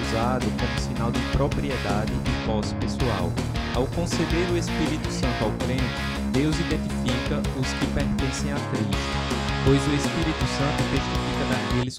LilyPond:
<<
  \new Staff \with { instrumentName = "Overdriven electric guitar" } { \time 4/4 \key des \mixolydian \tempo 4 = 162 r1 | r1 | r1 | r1 |
r1 | r1 | <des aes des' f' aes'>4. <des aes des' f' aes'>4. <des aes des' f' aes'>4 | <b, fis b dis' fis'>4. <b, fis b dis' fis'>4. <b, fis b dis' fis'>4 | }
  \new Staff \with { instrumentName = "Distorted electric guitar" } { \clef bass \time 4/4 \key des \mixolydian <des aes des'>8 <des aes>8 <des aes>8 <des aes des'>8 <des aes>8 <des aes>8 <des aes des'>8 <des aes>8 | <des aes>8 <des aes des'>8 <des aes>8 <des aes>8 <des aes des'>8 <des aes>8 <des aes>8 <des aes>8 | <ees, bes, ees>8 <ees, bes,>8 <ees, bes,>8 <ees, bes, ees>8 <ees, bes,>8 <ees, bes,>8 <ees, bes, ees>8 <bes, f bes>8 | <bes, f>8 <bes, f bes>8 <bes, f>8 <bes, f>8 <bes, f bes>8 <bes, f>8 <bes, f>8 <des aes des'>8 |
<des aes des'>8 <des aes>8 <des aes>8 <des aes des'>8 <des aes>8 <des aes>8 <des aes des'>8 <des aes>8 | <des aes>8 <des aes des'>8 <des aes>8 <des aes>8 <des aes des'>8 <des aes>8 <des aes>8 <des aes>8 | <des aes des'>4. <des aes des'>4. <des aes des'>4 | <b, fis b>4. <b, fis b>4. <b, fis b>4 | }
  \new Staff \with { instrumentName = "Distorted electric guitar" } { \clef bass \time 4/4 \key des \mixolydian <des aes des'>8 <des aes>8 <des aes>8 <des aes des'>8 <des aes>8 <des aes>8 <des aes des'>8 <des aes>8 | <des aes>8 <des aes des'>8 <des aes>8 <des aes>8 <des aes des'>8 <des aes>8 <des aes>8 <des aes>8 | <ees, bes, ees>8 <ees, bes,>8 <ees, bes,>8 <ees, bes, ees>8 <ees, bes,>8 <ees, bes,>8 <ees, bes, ees>8 <bes, f bes>8 | <bes, f>8 <bes, f bes>8 <bes, f>8 <bes, f>8 <bes, f bes>8 <bes, f>8 <bes, f>8 <des aes des'>8 |
<des aes des'>8 <des aes>8 <des aes>8 <des aes des'>8 <des aes>8 <des aes>8 <des aes des'>8 <des aes>8 | <des aes>8 <des aes des'>8 <des aes>8 <des aes>8 <des aes des'>8 <des aes>8 <des aes>8 <des aes>8 | <des aes des'>1 | <b, fis b>1 | }
  \new Staff \with { instrumentName = "Picked electric bass" } { \clef bass \time 4/4 \key des \mixolydian des,8 des,8 des,8 des,8 des,8 des,8 des,8 des,8 | des,8 des,8 des,8 des,8 des,8 des,8 aes,4 | ees,,8 ees,,8 ees,,8 ees,,8 ees,,8 ees,,8 a,,8 bes,,8 | bes,,8 bes,,8 bes,,8 bes,,8 bes,,8 bes,,8 ees,8 des,8 |
des,8 des,8 des,8 des,8 des,8 des,8 des,8 des,8 | des,8 des,8 des,8 des,8 des,8 des,8 aes,4 | des,8 des,8 des,8 des,8 des,8 des,8 ces8 des,8 | b,,8 b,,8 b,,8 b,,8 b,,8 b,,8 aes,8 b,,8 | }
  \new DrumStaff \with { instrumentName = "Drums" } \drummode { \time 4/4 hho8 hho8 <hho sn>8 <hho bd>8 <hho bd>8 hho8 <hho sn>8 <hho bd>8 | <hho bd>8 hho8 <hho sn>8 <hho bd>8 <bd sn>4 toml8 tomfh8 | <hho bd>8 hho8 <hho sn>8 <hho bd>8 <hho bd>8 hho8 <hho sn>8 <hho bd>8 | hho8 hho8 <hho sn>8 <hho bd>8 <hho bd>8 hho8 <hho sn>8 <hho bd>8 |
hho8 hho8 <hho sn>8 <hho bd>8 <hho bd>8 hho8 <hho sn>8 <hho bd>8 | <hho bd>8 hho8 <hho sn>8 <hho bd>8 <hho bd>8 hho8 sn8 sn8 | <cymc bd>8 cymc8 <cymc sn>8 <cymc bd>8 <cymc bd>8 cymc8 <cymc sn>8 <cymc bd>8 | <cymc bd>8 cymc8 <cymc sn>8 <cymc bd>8 <cymc bd>8 cymc8 <cymc sn>8 <cymc bd>8 | }
>>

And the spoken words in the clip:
usado como sinal de propriedade e posse pessoal ao conceder o Espírito Santo ao crente, Deus identifica os que pertencem a Cristo, pois o Espírito Santo testifica daqueles